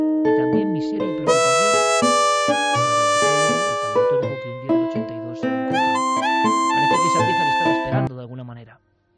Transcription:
0, 0, Header, 1, 3, 480
1, 0, Start_track
1, 0, Key_signature, 0, "minor"
1, 0, Tempo, 738007
1, 828, Time_signature, 4, 2, 24, 8
1, 5250, End_track
2, 0, Start_track
2, 0, Title_t, "Harmonica"
2, 0, Program_c, 0, 22
2, 836, Note_on_c, 0, 76, 120
2, 1298, Note_off_c, 0, 76, 0
2, 1312, Note_on_c, 0, 74, 104
2, 1635, Note_on_c, 0, 80, 89
2, 1645, Note_off_c, 0, 74, 0
2, 1791, Note_on_c, 0, 74, 117
2, 1800, Note_off_c, 0, 80, 0
2, 2724, Note_off_c, 0, 74, 0
2, 3729, Note_on_c, 0, 81, 96
2, 3878, Note_on_c, 0, 84, 84
2, 3888, Note_off_c, 0, 81, 0
2, 4029, Note_off_c, 0, 84, 0
2, 4043, Note_on_c, 0, 81, 100
2, 4208, Note_on_c, 0, 84, 93
2, 4217, Note_off_c, 0, 81, 0
2, 4365, Note_on_c, 0, 81, 121
2, 4374, Note_off_c, 0, 84, 0
2, 4522, Note_on_c, 0, 84, 100
2, 4532, Note_off_c, 0, 81, 0
2, 4691, Note_on_c, 0, 81, 111
2, 4701, Note_off_c, 0, 84, 0
2, 5145, Note_off_c, 0, 81, 0
2, 5250, End_track
3, 0, Start_track
3, 0, Title_t, "Steel-string acoustic guitar"
3, 0, Program_c, 1, 25
3, 0, Note_on_c, 1, 48, 65
3, 0, Note_on_c, 1, 63, 60
3, 0, Note_on_c, 1, 69, 59
3, 0, Note_on_c, 1, 72, 68
3, 154, Note_off_c, 1, 69, 0
3, 161, Note_on_c, 1, 69, 55
3, 307, Note_off_c, 1, 48, 0
3, 342, Note_on_c, 1, 57, 66
3, 641, Note_off_c, 1, 72, 0
3, 649, Note_on_c, 1, 72, 64
3, 789, Note_off_c, 1, 57, 0
3, 804, Note_off_c, 1, 69, 0
3, 806, Note_off_c, 1, 63, 0
3, 808, Note_off_c, 1, 72, 0
3, 824, Note_on_c, 1, 52, 80
3, 827, Note_on_c, 1, 71, 72
3, 1128, Note_on_c, 1, 68, 64
3, 1270, Note_off_c, 1, 52, 0
3, 1312, Note_on_c, 1, 59, 63
3, 1613, Note_on_c, 1, 62, 59
3, 1754, Note_off_c, 1, 59, 0
3, 1786, Note_on_c, 1, 47, 66
3, 2086, Note_off_c, 1, 68, 0
3, 2094, Note_on_c, 1, 68, 64
3, 2232, Note_off_c, 1, 47, 0
3, 2266, Note_on_c, 1, 59, 62
3, 2564, Note_off_c, 1, 71, 0
3, 2572, Note_on_c, 1, 71, 72
3, 2711, Note_off_c, 1, 59, 0
3, 2730, Note_off_c, 1, 71, 0
3, 2731, Note_off_c, 1, 62, 0
3, 2731, Note_off_c, 1, 68, 0
3, 2747, Note_on_c, 1, 45, 73
3, 2751, Note_on_c, 1, 72, 74
3, 3051, Note_on_c, 1, 64, 65
3, 3192, Note_off_c, 1, 45, 0
3, 3222, Note_on_c, 1, 57, 61
3, 3531, Note_on_c, 1, 60, 58
3, 3669, Note_off_c, 1, 57, 0
3, 3708, Note_on_c, 1, 52, 67
3, 4006, Note_off_c, 1, 64, 0
3, 4009, Note_on_c, 1, 64, 60
3, 4152, Note_off_c, 1, 52, 0
3, 4188, Note_on_c, 1, 57, 63
3, 4485, Note_off_c, 1, 72, 0
3, 4493, Note_on_c, 1, 72, 71
3, 4632, Note_off_c, 1, 57, 0
3, 4650, Note_off_c, 1, 72, 0
3, 4673, Note_on_c, 1, 45, 76
3, 4677, Note_on_c, 1, 72, 71
3, 4967, Note_off_c, 1, 64, 0
3, 4977, Note_on_c, 1, 64, 68
3, 5114, Note_off_c, 1, 45, 0
3, 5150, Note_on_c, 1, 48, 67
3, 5250, Note_off_c, 1, 48, 0
3, 5250, Note_off_c, 1, 60, 0
3, 5250, Note_off_c, 1, 64, 0
3, 5250, Note_off_c, 1, 72, 0
3, 5250, End_track
0, 0, End_of_file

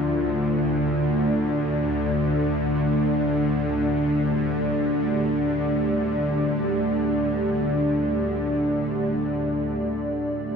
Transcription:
0, 0, Header, 1, 4, 480
1, 0, Start_track
1, 0, Key_signature, -1, "minor"
1, 0, Tempo, 500000
1, 10131, End_track
2, 0, Start_track
2, 0, Title_t, "Analog synth pad"
2, 0, Program_c, 0, 89
2, 0, Note_on_c, 0, 57, 81
2, 0, Note_on_c, 0, 62, 74
2, 0, Note_on_c, 0, 65, 91
2, 0, Note_on_c, 0, 74, 79
2, 3437, Note_on_c, 0, 67, 82
2, 3755, Note_off_c, 0, 65, 0
2, 10131, Note_off_c, 0, 57, 0
2, 10131, Note_off_c, 0, 62, 0
2, 10131, Note_off_c, 0, 67, 0
2, 10131, Note_off_c, 0, 74, 0
2, 10131, End_track
3, 0, Start_track
3, 0, Title_t, "Singing bowl"
3, 0, Program_c, 1, 14
3, 0, Note_on_c, 1, 53, 64
3, 0, Note_on_c, 1, 65, 63
3, 9163, Note_off_c, 1, 53, 0
3, 9163, Note_off_c, 1, 65, 0
3, 10131, End_track
4, 0, Start_track
4, 0, Title_t, "Synth drone"
4, 0, Program_c, 2, 95
4, 0, Note_on_c, 2, 38, 76
4, 0, Note_on_c, 2, 50, 73
4, 9121, Note_off_c, 2, 50, 0
4, 9125, Note_off_c, 2, 38, 0
4, 9132, Note_on_c, 2, 50, 66
4, 9137, Note_on_c, 2, 38, 72
4, 10131, Note_off_c, 2, 38, 0
4, 10131, Note_off_c, 2, 50, 0
4, 10131, End_track
0, 0, End_of_file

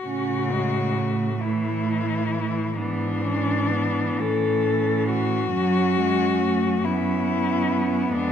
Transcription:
0, 0, Header, 1, 5, 480
1, 0, Start_track
1, 0, Key_signature, 3, "major"
1, 0, Tempo, 910470
1, 22, Time_signature, 6, 3, 24, 8
1, 1461, Tempo, 938967
1, 2421, Tempo, 875912
1, 4430, End_track
2, 0, Start_track
2, 0, Title_t, "Cello"
2, 0, Program_c, 0, 42
2, 0, Note_on_c, 0, 66, 54
2, 742, Note_on_c, 0, 64, 49
2, 750, Note_off_c, 0, 66, 0
2, 1465, Note_on_c, 0, 62, 67
2, 1472, Note_off_c, 0, 64, 0
2, 2192, Note_on_c, 0, 69, 62
2, 2200, Note_off_c, 0, 62, 0
2, 2662, Note_off_c, 0, 69, 0
2, 2665, Note_on_c, 0, 66, 79
2, 3622, Note_on_c, 0, 64, 69
2, 3630, Note_off_c, 0, 66, 0
2, 4335, Note_off_c, 0, 64, 0
2, 4338, Note_on_c, 0, 62, 75
2, 4430, Note_off_c, 0, 62, 0
2, 4430, End_track
3, 0, Start_track
3, 0, Title_t, "Cello"
3, 0, Program_c, 1, 42
3, 21, Note_on_c, 1, 61, 48
3, 274, Note_on_c, 1, 56, 43
3, 282, Note_off_c, 1, 61, 0
3, 512, Note_on_c, 1, 57, 44
3, 520, Note_off_c, 1, 56, 0
3, 1464, Note_off_c, 1, 57, 0
3, 1466, Note_on_c, 1, 59, 46
3, 1694, Note_on_c, 1, 61, 48
3, 1702, Note_off_c, 1, 59, 0
3, 1944, Note_on_c, 1, 59, 47
3, 1951, Note_off_c, 1, 61, 0
3, 2195, Note_on_c, 1, 61, 45
3, 2202, Note_off_c, 1, 59, 0
3, 2902, Note_off_c, 1, 61, 0
3, 2906, Note_on_c, 1, 61, 52
3, 3608, Note_off_c, 1, 61, 0
3, 3625, Note_on_c, 1, 61, 50
3, 4328, Note_off_c, 1, 61, 0
3, 4343, Note_on_c, 1, 56, 51
3, 4430, Note_off_c, 1, 56, 0
3, 4430, End_track
4, 0, Start_track
4, 0, Title_t, "Cello"
4, 0, Program_c, 2, 42
4, 25, Note_on_c, 2, 49, 42
4, 727, Note_off_c, 2, 49, 0
4, 751, Note_on_c, 2, 52, 45
4, 1450, Note_off_c, 2, 52, 0
4, 1465, Note_on_c, 2, 52, 44
4, 2885, Note_off_c, 2, 52, 0
4, 2910, Note_on_c, 2, 54, 49
4, 3141, Note_off_c, 2, 54, 0
4, 3149, Note_on_c, 2, 56, 48
4, 3381, Note_on_c, 2, 57, 49
4, 3389, Note_off_c, 2, 56, 0
4, 3626, Note_on_c, 2, 59, 51
4, 3634, Note_off_c, 2, 57, 0
4, 4430, Note_off_c, 2, 59, 0
4, 4430, End_track
5, 0, Start_track
5, 0, Title_t, "Cello"
5, 0, Program_c, 3, 42
5, 22, Note_on_c, 3, 45, 40
5, 1459, Note_on_c, 3, 44, 46
5, 1467, Note_off_c, 3, 45, 0
5, 2187, Note_off_c, 3, 44, 0
5, 2190, Note_on_c, 3, 45, 47
5, 2892, Note_off_c, 3, 45, 0
5, 2907, Note_on_c, 3, 42, 53
5, 4320, Note_off_c, 3, 42, 0
5, 4338, Note_on_c, 3, 41, 53
5, 4430, Note_off_c, 3, 41, 0
5, 4430, End_track
0, 0, End_of_file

